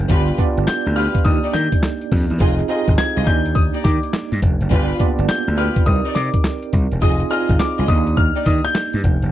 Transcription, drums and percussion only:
0.10 kick, closed hi-hat, tambourine
0.28 closed hi-hat
0.38 kick, closed hi-hat, tambourine
0.57 closed hi-hat
0.67 snare, clap, closed hi-hat, tambourine
0.86 closed hi-hat
0.96 open hi-hat, tambourine
1.15 kick, closed hi-hat
1.25 kick, closed hi-hat
1.44 closed hi-hat
1.54 snare, closed hi-hat, tambourine
1.72 kick, closed hi-hat
1.83 snare, clap, closed hi-hat, tambourine
2.01 closed hi-hat
2.12 kick, open hi-hat, tambourine
2.30 closed hi-hat
2.40 kick, closed hi-hat, tambourine
2.59 closed hi-hat
2.69 closed hi-hat, tambourine
2.88 kick, closed hi-hat
2.98 snare, clap, closed hi-hat, tambourine
3.17 closed hi-hat
3.27 kick, closed hi-hat, tambourine
3.46 closed hi-hat
3.55 kick, closed hi-hat
3.75 closed hi-hat
3.84 kick, snare, closed hi-hat, tambourine
4.03 closed hi-hat
4.13 snare, clap, closed hi-hat, tambourine
4.32 closed hi-hat
4.42 kick, closed hi-hat, tambourine
4.61 closed hi-hat
4.71 kick, closed hi-hat, tambourine
4.89 closed hi-hat
5.00 kick, closed hi-hat, tambourine
5.19 closed hi-hat
5.28 snare, clap, closed hi-hat, tambourine
5.47 closed hi-hat
5.58 closed hi-hat, tambourine
5.76 kick, closed hi-hat
5.86 kick, closed hi-hat
6.05 closed hi-hat
6.15 snare, closed hi-hat, tambourine
6.34 kick, closed hi-hat
6.44 snare, clap, closed hi-hat, tambourine
6.63 closed hi-hat
6.73 kick, closed hi-hat, tambourine
6.92 closed hi-hat
7.02 kick, closed hi-hat, tambourine
7.20 closed hi-hat
7.31 closed hi-hat, tambourine
7.49 kick, closed hi-hat
7.59 snare, clap, closed hi-hat, tambourine
7.78 closed hi-hat
7.88 kick, closed hi-hat, tambourine
8.07 closed hi-hat
8.17 kick, closed hi-hat
8.36 closed hi-hat
8.46 kick, snare, closed hi-hat, tambourine
8.65 closed hi-hat
8.75 snare, clap, closed hi-hat, tambourine
8.93 closed hi-hat
9.04 kick, closed hi-hat, tambourine
9.22 closed hi-hat

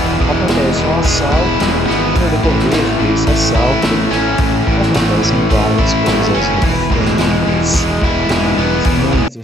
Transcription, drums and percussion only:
0.20 kick
0.48 snare, open hi-hat
1.04 kick, open hi-hat
1.32 kick
1.60 snare, open hi-hat
1.89 snare
2.16 kick, open hi-hat
2.43 kick
2.59 snare
2.71 snare, open hi-hat
3.27 kick, open hi-hat
3.55 kick
3.82 snare, open hi-hat
4.12 snare
4.38 kick, open hi-hat
4.67 kick
4.82 snare
4.94 snare, open hi-hat
5.51 kick, open hi-hat
5.78 kick
6.06 snare, open hi-hat
6.62 kick, open hi-hat
6.90 kick
7.05 snare
7.18 snare, open hi-hat
7.73 kick, open hi-hat
8.01 kick
8.29 snare, open hi-hat
8.85 kick, open hi-hat
9.13 kick

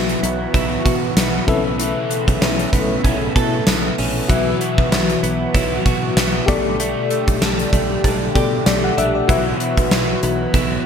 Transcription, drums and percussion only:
0.09 closed hi-hat
0.24 closed hi-hat
0.54 kick, closed hi-hat
0.86 kick, closed hi-hat
1.17 snare, closed hi-hat, tambourine
1.48 kick, closed hi-hat
1.79 closed hi-hat
2.11 closed hi-hat
2.28 kick, closed hi-hat
2.42 snare, closed hi-hat, tambourine
2.59 closed hi-hat
2.73 kick, closed hi-hat
3.04 kick, closed hi-hat
3.36 kick, closed hi-hat
3.67 snare, closed hi-hat, tambourine
3.98 open hi-hat
4.29 kick, closed hi-hat
4.61 closed hi-hat
4.78 kick
4.92 snare, closed hi-hat, tambourine
5.09 closed hi-hat
5.24 closed hi-hat
5.55 kick, closed hi-hat
5.86 kick, closed hi-hat
6.17 snare, closed hi-hat, tambourine
6.48 kick, closed hi-hat
6.80 closed hi-hat
7.10 closed hi-hat
7.28 kick, closed hi-hat
7.42 snare, closed hi-hat, tambourine
7.59 closed hi-hat
7.73 kick, closed hi-hat
8.04 kick, closed hi-hat
8.35 kick, closed hi-hat
8.66 snare, closed hi-hat, tambourine
8.98 closed hi-hat
9.29 kick, closed hi-hat
9.60 closed hi-hat
9.77 kick, closed hi-hat
9.91 snare, closed hi-hat, tambourine
10.23 closed hi-hat
10.54 kick, closed hi-hat

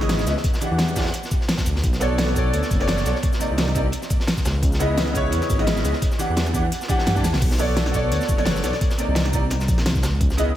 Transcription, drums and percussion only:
0.01 snare
0.09 snare, closed hi-hat
0.19 snare, shaker
0.27 snare, closed hi-hat, shaker
0.37 snare
0.44 kick, closed hi-hat
0.53 snare, shaker
0.61 closed hi-hat, shaker
0.78 snare, closed hi-hat
0.88 snare, shaker
0.96 kick, snare, closed hi-hat, shaker
1.00 snare, closed hi-hat
1.06 snare, closed hi-hat
1.14 closed hi-hat
1.23 snare, shaker
1.31 kick, closed hi-hat, shaker
1.41 snare
1.48 snare, closed hi-hat
1.57 kick, snare, closed hi-hat, shaker
1.66 closed hi-hat, shaker
1.76 snare
1.84 kick, closed hi-hat
1.93 snare, shaker
2.01 snare, closed hi-hat, shaker
2.18 snare, closed hi-hat
2.28 snare
2.36 kick, closed hi-hat, shaker
2.53 closed hi-hat
2.63 snare, shaker
2.71 kick, closed hi-hat, shaker
2.81 snare
2.88 snare, closed hi-hat
2.97 snare, shaker
3.05 snare, closed hi-hat, shaker
3.15 snare
3.23 kick, closed hi-hat
3.33 snare, shaker
3.41 closed hi-hat, shaker
3.58 snare, closed hi-hat
3.68 snare
3.75 kick, closed hi-hat, shaker
3.92 closed hi-hat
4.02 snare, shaker
4.10 kick, closed hi-hat, shaker
4.20 snare
4.27 snare, closed hi-hat
4.37 kick, snare, shaker
4.45 snare, closed hi-hat, shaker
4.63 kick, closed hi-hat
4.72 snare, shaker
4.80 snare, closed hi-hat, shaker
4.97 snare, closed hi-hat
5.07 snare
5.15 kick, closed hi-hat, shaker
5.32 closed hi-hat
5.41 snare, shaker
5.50 kick, closed hi-hat, shaker
5.59 snare
5.67 snare, closed hi-hat
5.76 snare, shaker
5.84 snare, closed hi-hat, shaker
5.93 snare
6.02 kick, closed hi-hat
6.12 snare, shaker
6.20 snare, closed hi-hat, shaker
6.37 snare, closed hi-hat
6.46 snare, shaker
6.54 kick, closed hi-hat, shaker
6.72 closed hi-hat
6.81 snare, shaker
6.89 kick, closed hi-hat, shaker
6.98 snare
7.06 snare, closed hi-hat
7.16 kick, snare, shaker
7.24 snare, closed hi-hat, shaker
7.33 snare
7.41 kick, closed hi-hat, crash
7.51 snare, shaker
7.59 closed hi-hat, shaker
7.77 snare, closed hi-hat
7.86 snare
7.94 kick, closed hi-hat, shaker
8.12 closed hi-hat
8.21 snare, shaker
8.29 kick, closed hi-hat, shaker
8.38 snare
8.46 snare, closed hi-hat
8.56 snare, shaker
8.64 snare, closed hi-hat, shaker
8.73 snare
8.81 kick, closed hi-hat
8.90 snare, shaker
8.98 closed hi-hat, shaker
9.15 snare, closed hi-hat
9.25 snare
9.33 kick, closed hi-hat, shaker
9.50 snare, closed hi-hat
9.60 snare, shaker
9.68 kick, closed hi-hat, shaker
9.78 snare
9.86 snare, closed hi-hat
9.95 kick, snare, shaker
10.03 snare, closed hi-hat, shaker
10.21 kick, closed hi-hat
10.30 snare, shaker
10.38 closed hi-hat, shaker

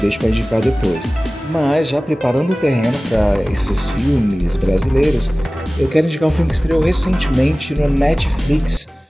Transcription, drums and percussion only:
0.20 kick, snare, closed hi-hat
0.41 snare, closed hi-hat
0.62 kick, snare, closed hi-hat
0.83 snare
0.95 closed hi-hat
1.04 kick, snare, closed hi-hat
1.25 snare, open hi-hat
2.84 snare
2.93 snare
3.05 snare
3.14 kick, closed hi-hat, crash
3.35 closed hi-hat
3.47 kick
3.56 closed hi-hat
3.77 closed hi-hat
3.98 snare, closed hi-hat
4.31 closed hi-hat
4.40 closed hi-hat
4.61 open hi-hat
4.82 kick, closed hi-hat
5.03 snare, closed hi-hat
5.24 closed hi-hat
5.45 closed hi-hat
5.66 snare, closed hi-hat
5.98 closed hi-hat
6.08 closed hi-hat
6.29 open hi-hat
6.50 kick, closed hi-hat
6.71 closed hi-hat
6.82 kick
6.92 closed hi-hat
7.13 closed hi-hat
7.34 snare, closed hi-hat
7.66 closed hi-hat
7.76 closed hi-hat
7.97 open hi-hat
8.18 kick, closed hi-hat
8.39 snare, closed hi-hat
8.60 closed hi-hat

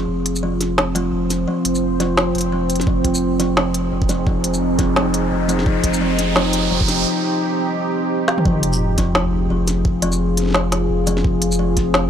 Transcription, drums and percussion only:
0.26 closed hi-hat
0.36 shaker
0.61 snare, closed hi-hat
0.78 snare
0.96 closed hi-hat
1.30 snare, closed hi-hat, shaker
1.65 closed hi-hat
1.75 shaker
2.00 snare, closed hi-hat
2.17 snare
2.35 closed hi-hat
2.38 closed hi-hat
2.41 closed hi-hat
2.70 closed hi-hat, shaker
2.75 closed hi-hat
2.80 snare, closed hi-hat
2.87 kick
3.04 kick, closed hi-hat
3.15 shaker
3.40 snare, closed hi-hat
3.57 snare
3.74 closed hi-hat
4.02 kick
4.09 snare, closed hi-hat, shaker
4.27 kick
4.44 closed hi-hat
4.54 shaker
4.79 kick, snare, closed hi-hat
4.96 snare
5.14 closed hi-hat
5.49 closed hi-hat, shaker
5.59 snare
5.66 kick
5.84 kick, closed hi-hat
5.94 shaker
6.19 snare, closed hi-hat
6.36 snare
6.53 closed hi-hat
6.81 kick
6.88 snare, closed hi-hat, shaker
8.28 snare
8.38 mid tom
8.46 kick
8.63 closed hi-hat
8.73 shaker
8.98 kick, snare, closed hi-hat
9.15 snare
9.68 snare, closed hi-hat, shaker
9.85 kick
10.02 closed hi-hat
10.12 shaker
10.37 snare, closed hi-hat
10.40 snare
10.43 snare
10.46 snare
10.48 snare
10.51 snare
10.52 snare
10.54 snare
10.72 snare, closed hi-hat
11.07 closed hi-hat, shaker
11.17 snare
11.24 kick
11.42 closed hi-hat
11.52 shaker
11.77 kick, snare, closed hi-hat
11.94 snare

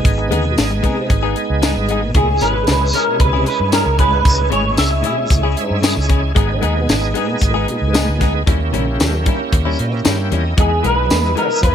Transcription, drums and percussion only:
0.05 kick, closed hi-hat
0.32 closed hi-hat
0.58 snare, closed hi-hat, tambourine
0.84 kick, closed hi-hat
1.10 kick, closed hi-hat
1.36 closed hi-hat
1.62 snare, closed hi-hat, tambourine
1.89 closed hi-hat
2.14 kick, closed hi-hat
2.41 closed hi-hat
2.67 snare, closed hi-hat, tambourine
2.93 closed hi-hat
3.20 kick, closed hi-hat
3.46 closed hi-hat
3.72 snare, closed hi-hat, tambourine
3.99 kick, closed hi-hat
4.25 kick, closed hi-hat
4.52 closed hi-hat
4.77 snare, closed hi-hat, tambourine
5.04 closed hi-hat
5.30 kick, closed hi-hat
5.57 closed hi-hat
5.83 snare, closed hi-hat, tambourine
6.09 kick, closed hi-hat
6.36 kick, closed hi-hat
6.63 closed hi-hat
6.89 snare, closed hi-hat, tambourine
7.15 closed hi-hat
7.41 kick, closed hi-hat
7.68 closed hi-hat
7.94 snare, closed hi-hat, tambourine
8.21 kick, snare, closed hi-hat
8.47 kick, closed hi-hat
8.74 closed hi-hat
9.00 snare, closed hi-hat, tambourine
9.26 kick, closed hi-hat
9.52 kick, closed hi-hat
9.79 closed hi-hat
10.05 snare, closed hi-hat, tambourine
10.32 closed hi-hat
10.58 kick, closed hi-hat
10.84 closed hi-hat
11.10 snare, closed hi-hat, tambourine
11.37 closed hi-hat
11.63 kick, closed hi-hat

